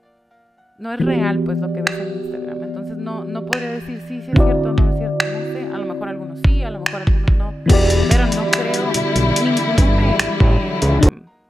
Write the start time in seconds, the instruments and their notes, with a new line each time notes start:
0.99 fm electric piano E3 B3 F#4
1.05 fm electric piano G4 D5
1.87 finger snap
3.53 finger snap
4.32 fm electric piano D3 C4 E4, kick
4.38 fm electric piano F#4 D5
4.78 kick
5.20 finger snap
6.44 kick
6.86 finger snap
7.07 kick
7.28 kick
7.66 analog synth bass E1, string section D3 G3 E4, fm electric piano E3 B3 F#4, kick, closed hi-hat, crash
7.71 fm electric piano G4 D5
7.90 closed hi-hat
8.11 kick, closed hi-hat
8.32 closed hi-hat
8.53 finger snap, closed hi-hat
8.74 closed hi-hat
8.94 analog synth bass B1, closed hi-hat
9.15 analog synth bass B1, closed hi-hat
9.36 closed hi-hat
9.57 closed hi-hat
9.78 analog synth bass G1, kick, closed hi-hat
10.19 analog synth bass A1, finger snap, closed hi-hat
10.40 analog synth bass A1, kick
10.82 analog synth bass C#2, closed hi-hat
10.99 analog synth bass D2, fm electric piano D3 D4 E4, kick, closed hi-hat
11.03 string section C4 F#4, fm electric piano F#4